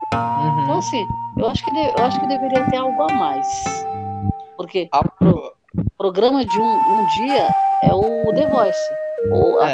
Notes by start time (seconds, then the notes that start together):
Already playing: A#2 A5
0.12 A#2 A#5
1.63 A5 A#5
1.97 G3
2.02 G5 A5
2.55 D4
3.09 G4
3.66 A4
6.48 A#5
6.57 A5
7.28 G#5
7.45 G5
8.01 G5
8.08 D#5
9.18 A#4